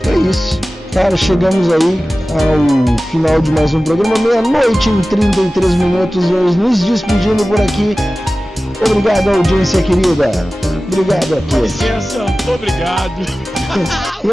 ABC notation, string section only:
X:1
M:4/4
L:1/16
Q:"Swing 16ths" 1/4=102
K:Cm
V:1 name="String section"
[EFAc]2 z4 z [EFAc] z2 [EGBd] z3 [EGBd] z | [FG=Bd]2 z4 z [EG_Bc] z3 [EGBc] z [EGBc] z [EGBc] | [EFAc]2 z4 z [EFAc] z2 [EGBd] z3 [EGBd] z | [FG=Bd]2 z4 z [EG_Bc] z3 [EGBc] z [EGBc] z [EGBc] |
[EFAc]2 z4 z [EFAc] z2 [EGBd] z3 [EGBd] z | [FG=Bd]2 z4 z [EG_Bc] z3 [EGBc] z [EGBc] z [EGBc] |]